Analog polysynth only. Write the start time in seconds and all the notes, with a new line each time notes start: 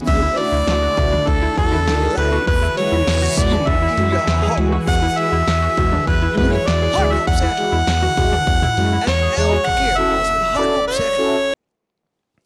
0.37 D4 E4 F#4
0.97 D4 E4 F#4
1.57 D4 E4 F#4
2.17 D4 E4 A4
2.77 G#3 E4 F#4
3.37 G#3 E4 F#4
3.97 G#3 E4 F#4
4.57 G#3 E4 F#4
5.17 G#3 E4 F#4
5.77 G#3 E4 F#4
6.37 G#3 E4 F#4
6.97 G#3 E4 G#4
7.57 G#3 E4 F#4
8.17 G#3 E4 F#4
8.77 G#3 E4 F#4
9.37 G#3 E4 G#4
9.97 C#4 E4 F#4 A4
10.57 C#4 E4 F#4 A4
11.17 C#4 E4 F#4 A4